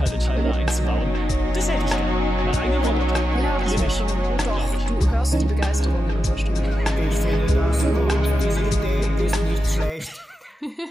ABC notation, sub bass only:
X:1
M:4/4
L:1/8
Q:"Swing 16ths" 1/4=97
K:C#m
V:1 name="Sub bass" clef=bass
B,,,3 F,,,4- F,,, | B,,,3 F,,,4- F,,, | C,,3 G,,,4- G,,, | C,,3 G,,,4 G,,, |]